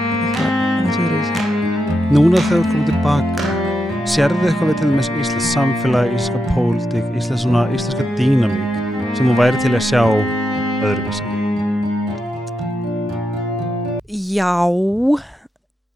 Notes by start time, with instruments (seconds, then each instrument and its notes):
Already playing: steel-string acoustic guitar G#2, cello A#3
0.11 steel-string acoustic guitar C4
0.35 steel-string acoustic guitar G#3, cello C4, clap
0.60 steel-string acoustic guitar D#4
0.85 steel-string acoustic guitar G#2, cello A#3
1.10 steel-string acoustic guitar G#4
1.36 steel-string acoustic guitar G#3, cello G#3, clap
1.62 steel-string acoustic guitar D#4
1.76 cello A3
1.87 steel-string acoustic guitar F2
2.13 steel-string acoustic guitar A3
2.38 steel-string acoustic guitar G3, clap
2.64 steel-string acoustic guitar C4
2.90 steel-string acoustic guitar F2
3.15 steel-string acoustic guitar F4
3.39 steel-string acoustic guitar G3, cello G3, clap
3.65 steel-string acoustic guitar C4
3.89 steel-string acoustic guitar A#2 F4, cello G#3
4.15 steel-string acoustic guitar A#3
4.40 steel-string acoustic guitar F3
4.65 steel-string acoustic guitar D4
4.91 steel-string acoustic guitar A#2, cello A#3
5.16 steel-string acoustic guitar F4
5.42 steel-string acoustic guitar F3
5.67 steel-string acoustic guitar D4
5.92 steel-string acoustic guitar A#2 F4, cello G3
6.19 steel-string acoustic guitar A#3
6.44 steel-string acoustic guitar F3, cello F3
6.69 steel-string acoustic guitar D4
6.95 steel-string acoustic guitar A#2
7.21 steel-string acoustic guitar F4
7.47 steel-string acoustic guitar F3, cello G3
7.71 steel-string acoustic guitar D4
7.97 steel-string acoustic guitar G#2 G#4, cello G#3
8.23 steel-string acoustic guitar C4
8.49 steel-string acoustic guitar G#3
8.75 steel-string acoustic guitar D#4
8.93 cello C4
8.99 steel-string acoustic guitar G#2, cello A#3
9.26 steel-string acoustic guitar G#4
9.40 cello C4
9.52 steel-string acoustic guitar G#3
9.77 cello G#3, steel-string acoustic guitar D#4
10.03 steel-string acoustic guitar G#2 G#4, cello C4
10.28 steel-string acoustic guitar C4
10.55 steel-string acoustic guitar G#3
10.80 steel-string acoustic guitar D#4
11.05 steel-string acoustic guitar G#2, cello G#3
11.30 steel-string acoustic guitar G#4
11.56 steel-string acoustic guitar G#3
11.82 steel-string acoustic guitar D#4
12.07 steel-string acoustic guitar A#2 F4
12.33 steel-string acoustic guitar A#3
12.58 steel-string acoustic guitar F3
12.83 steel-string acoustic guitar D4
13.09 steel-string acoustic guitar A#2
13.33 steel-string acoustic guitar F4
13.59 steel-string acoustic guitar F3
13.85 steel-string acoustic guitar D4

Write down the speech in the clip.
eitthvað aðeins öðruvísi Núna þegar þú komið tilbaka sérðu eitthvað við til dæmis íslensk samfélag, íslenska pólitík, íslensk svona, íslenska dýnamík sem þú væri til að sjá öðruvísi? Já